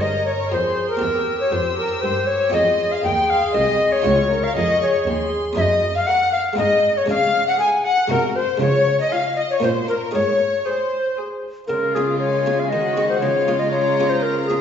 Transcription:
Already playing: F4 G#4
0.00 G2 A#4 D#5 A#5
0.25 C#5
0.50 F2 G#4 C5 C6
0.90 A#4
0.97 C4 G4
1.01 E2 G4 E6
1.40 C#5
1.52 F2 C5
1.77 A#4
2.02 G2 C5
2.27 C#5
2.50 C4 F4 G#4 D#5 C6
2.54 F2
2.92 F5
3.04 D#2 G5 C6
3.30 F5
3.54 C2 D#5
3.92 C#5
4.02 C#2 C#4 F4 G#4 C#6
4.06 C#2
4.31 A#4
4.44 F5
4.56 F2 G#4 D#5 C#6
4.81 C#5
5.06 D#2 G#4 C6
5.53 F#2 C#4 D#4 A#4 D#5 E5
5.57 F#2
5.61 D#5
5.95 F5
6.07 A#4 F#5 C#6
6.32 F5
6.53 G#3 C4 D#4 C6
6.58 G#2 G#4 D#5
6.97 C#5
7.06 C#3 G#3 C#4 G#4 F5
7.10 C#3
7.48 F#5
7.59 G#4 G#5
7.84 F#5
8.08 C3 G#3 D#4 F#4 A#4 G#5
8.12 C3
8.36 C5
8.57 C#3 G#3 C#4 F4 C#5
8.62 C#3 C#5
9.00 D#5
9.10 F4 F5 G#5
9.36 D#5
9.51 C#5
9.60 A#2 A#3 C#4 F4 C5 C#6
9.64 A#2 C5
9.88 A#4
10.11 G#2 D#4 G#4 C#5
10.66 G#4 C5 D#6
11.17 G#4 D#6
11.67 C#3 F4 A#4
11.72 G#3
11.95 C#4 F4 G#4
12.19 C#5 G#5
12.46 C#4 F4 G#4
12.59 F5
12.69 D#3 F#4 D#5 F#5
12.97 C4 F#4 G#4
13.09 C5
13.20 C#3 F4 C#5 F5
13.48 C#4 F4 G#4
13.59 D#5
13.71 C#5 A#5
14.00 C#4 F4 G#4
14.10 C5
14.23 A#4
14.47 C#4 F4 G#4
14.51 G#4

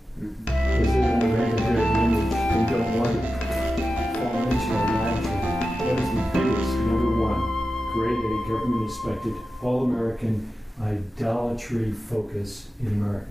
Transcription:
0.47 C2 C3 E3 G3 C4 E4 E5, high bongo, high conga, long guiro, claves
0.66 G3 G4, high conga
0.84 E3 G3 C4 E4 G5, high bongo, high conga, short guiro, claves
1.02 D2 E3 G3 C4 E4 F4 F5, high conga, short guiro
1.21 A3 A4 F5, muted steel-string acoustic guitar stroke, high bongo, high conga, long guiro
1.38 A3 C4 F4 C5 F5, high conga
1.57 C2 D3 A3 C4 F4 G5, high bongo, low bongo, high conga, short guiro, claves
1.76 E3 E4 A5, high conga, short guiro
1.94 C3 E3 G3 C4 E4, high bongo, high conga, long guiro
2.13 high bongo, high conga, claves
2.31 E3 G3 C4 E4 G4 G5, high bongo, high conga, short guiro
2.49 F2 E3 F3 G3 C4 E4 F4, high bongo, high conga, short guiro
2.68 F5, muted steel-string acoustic guitar stroke, high bongo, high conga, long guiro, claves
2.86 F3 A3 C4 F4 A4, high bongo, high conga
3.04 C2 F3 A3 C4 F4, high bongo, low bongo, high conga, short guiro
3.23 E5, high conga, short guiro
3.41 C3 E3 G3 C4 E4 E5, high bongo, high conga, long guiro, claves
3.60 G3 G4, high conga
3.77 E3 G3 C4 E4 G5, high bongo, high conga, short guiro, claves
3.96 D2 E3 G3 C4 E4 F4 F5, high conga, short guiro
4.15 A3 A4 F5, muted steel-string acoustic guitar stroke, high bongo, high conga
4.33 A3 C4 F4 C5 F5, high conga
4.51 C2 D3 A3 C4 F4 A5, high bongo, low bongo, high conga, short guiro, claves
4.69 E3 E4 A5, high conga, short guiro
4.88 C3 E3 G3 C4 E4, high bongo, high conga, long guiro
5.06 high bongo, high conga, claves
5.24 E3 G3 C4 E4 G4 G5, high bongo, high conga, short guiro
5.42 F2 E3 F3 G3 C4 E4 F4, high bongo, high conga, short guiro
5.61 A5, muted steel-string acoustic guitar stroke, high bongo, high conga, long guiro, claves
5.79 F3 A3 C4 F4 A4, high bongo, low conga
5.98 C2 F3 A3 C4 F4, high bongo, low bongo, short guiro
6.16 E4 E5, low conga, short guiro
6.34 C2 C3 E3 G3 C4 E4 G4 C5 C6, low bongo, low conga, long guiro, claves
6.38 E4

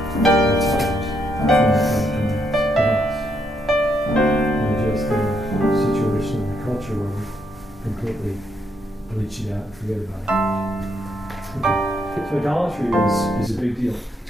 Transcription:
Already playing: D#2 G3 A#3 D4 A#4 D5 D#5 F5
0.15 D#2 G3
0.20 A#3 D4
0.25 A#4 D5 G5
1.39 D2 D3
1.44 A#3 C4
1.49 D4 C5 D5 F#5
2.54 D5
2.76 E5
3.69 D5
4.06 D2 D3
4.11 A#3 C4
4.16 D4 F#4 C5
5.10 G#4
5.50 G2 D3
5.55 G3
5.61 A#3 D4 G4
10.28 G2 E5 A5 C6 E6
11.63 D4 G4 D5 G5 A#5 D6
12.92 G2 E3 A#3 D4 A4 C5 F5 A5 C6

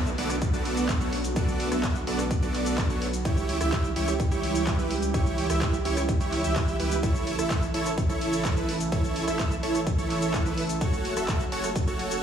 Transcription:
Already playing: B1 D3 F#3 A3 B3 F#4, downlifter
0.06 cabasa
0.18 B1 B3 D4 F#4 A4 D5, open hi-hat
0.30 cross-stick, closed hi-hat, cabasa
0.42 kick, closed hi-hat, cabasa
0.53 B1 B3 D4 F#4 A4 D5, cabasa
0.65 open hi-hat
0.77 closed hi-hat, cabasa
0.89 kick, clap, closed hi-hat, cabasa
1.01 B1 B3 D4 F#4 A4 C#5, cabasa
1.13 open hi-hat
1.24 closed hi-hat, cabasa
1.36 B1 B3 D4 F#4 A4 D5, kick, closed hi-hat, cabasa
1.48 cabasa
1.60 open hi-hat
1.72 B1 B3 D4 F#4 A4 E5, cross-stick, closed hi-hat, cabasa
1.83 kick, clap, closed hi-hat, cabasa
1.95 cabasa
2.07 B1 B3 D4 F#4 A4 D5, open hi-hat
2.19 cross-stick, closed hi-hat, cabasa
2.31 kick, closed hi-hat, cabasa
2.42 B1 B3 D4 F#4 A4 D5, cabasa
2.54 clap, open hi-hat
2.66 closed hi-hat, cabasa
2.78 kick, clap, closed hi-hat, cabasa
2.90 B1 B3 D4 F#4 A4 C#5, cabasa
3.02 open hi-hat
3.14 closed hi-hat, cabasa
3.25 C#2 C#3 E3 G3 E4 G4 C#5, kick, closed hi-hat, cabasa
3.37 cabasa
3.49 open hi-hat
3.61 C#2 E4 G4 E5, cross-stick, closed hi-hat, cabasa
3.72 kick, clap, closed hi-hat, cabasa
3.84 cabasa
3.96 C#2 E4 G4 C#5, open hi-hat
4.08 cross-stick, closed hi-hat, cabasa
4.20 kick, closed hi-hat, cabasa
4.31 C#2 E4 G4 C#5, cabasa
4.43 open hi-hat
4.55 closed hi-hat, cabasa
4.67 kick, clap, closed hi-hat, cabasa
4.79 C#2 E4 G4 B4, cabasa
4.91 open hi-hat
5.02 closed hi-hat, cabasa
5.14 C#2 E4 G4 C#5, kick, closed hi-hat, cabasa
5.26 cabasa
5.38 open hi-hat
5.50 C#2 E4 G4 E5, cross-stick, closed hi-hat, cabasa
5.61 kick, clap, closed hi-hat, cabasa
5.73 cabasa
5.85 C#2 E4 G4 C#5, open hi-hat
5.97 cross-stick, closed hi-hat, cabasa
6.09 kick, closed hi-hat, cabasa
6.21 C#2 E4 G4 C#5, closed hi-hat, cabasa
6.32 clap, open hi-hat
6.44 C#2 E4 G4 E5, closed hi-hat, cabasa
6.56 kick, clap, closed hi-hat, cabasa
6.68 cabasa
6.79 C#2 E4 G4 B4, open hi-hat
6.92 closed hi-hat, cabasa
7.03 A1 C#3 E3 A3 E4 A4 C#5, kick, closed hi-hat, cabasa
7.15 cabasa
7.27 open hi-hat
7.39 A1 E4 A4 E5, cross-stick, closed hi-hat, cabasa
7.50 kick, clap, closed hi-hat, cabasa
7.62 cabasa
7.74 A1 E4 A4 C#5, open hi-hat
7.86 cross-stick, closed hi-hat, cabasa
7.98 kick, closed hi-hat, cabasa
8.09 A1 E4 A4 C#5, cabasa
8.21 open hi-hat
8.33 closed hi-hat, cabasa
8.45 kick, clap, closed hi-hat, cabasa
8.57 A1 E4 A4 B4, cabasa
8.69 open hi-hat
8.81 closed hi-hat, cabasa
8.92 A1 E4 A4 C#5, kick, closed hi-hat, cabasa
9.04 cabasa
9.16 open hi-hat
9.27 A1 E4 A4 E5, cross-stick, closed hi-hat, cabasa
9.39 kick, clap, closed hi-hat, cabasa
9.51 cabasa
9.63 A1 E4 A4 C#5, open hi-hat
9.75 cross-stick, closed hi-hat, cabasa
9.87 kick, closed hi-hat, cabasa
9.98 A1 E4 A4 C#5, cabasa
10.10 clap, open hi-hat
10.22 closed hi-hat, cabasa
10.34 kick, clap, closed hi-hat, cabasa
10.46 A1 E4 A4 B4, cabasa
10.58 open hi-hat
10.69 closed hi-hat, cabasa
10.81 F#1 C#3 F#3 F#4 A4 C#5, kick, closed hi-hat, cabasa
10.93 cabasa
11.05 open hi-hat
11.17 F#1 F#4 A4 E5, cross-stick, closed hi-hat, cabasa
11.28 kick, clap, closed hi-hat, cabasa
11.40 cabasa
11.52 F#1 F#4 A4 C#5, open hi-hat
11.64 cross-stick, closed hi-hat, cabasa
11.76 kick, closed hi-hat, cabasa
11.87 F#1 F#4 A4 C#5, cabasa
11.99 open hi-hat
12.11 closed hi-hat, cabasa

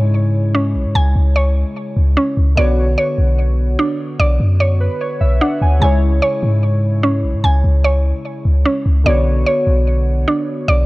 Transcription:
Already playing: G#2 C#3 G#3 E4 C#5 G#5
0.55 C#4
0.75 B1
0.85 G#2
0.95 C#2 G#5
1.16 C#2
1.36 C#5
1.97 C#2
2.17 C#4
2.37 C#2
2.55 B1 D3 B3 F#4 D5
2.61 C#5
2.98 C#5
3.18 B1
3.79 D4
4.20 B1 D5
4.40 F#2
4.60 C#5
4.80 B4
5.01 C#5
5.21 B1 E5
5.41 D4 F#5
5.61 D2 G#5
5.79 C#2 C#3 G#3 E4 G#5
5.84 C#5
6.22 C#5
6.43 G#2
7.03 C#4
7.24 B1
7.34 G#2
7.44 C#2 G#5
7.64 C#2
7.84 C#5
8.45 C#2
8.66 C#4
8.86 C#2
9.04 B1 D3 B3 F#4 D5
9.09 C#5
9.46 C#5
9.67 B1
10.28 D4
10.68 B1 D5

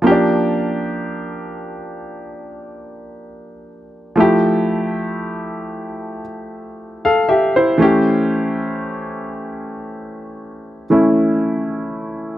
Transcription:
0.02 F3 A#3 C#4
0.07 G4
0.12 D4
4.16 F3 A3 E4
4.20 G4
7.05 A4 F5
7.29 G4 E5
7.56 E4 C5
7.78 E3 A3 C#4
7.82 G4
10.90 E3 A3 C#4 E4

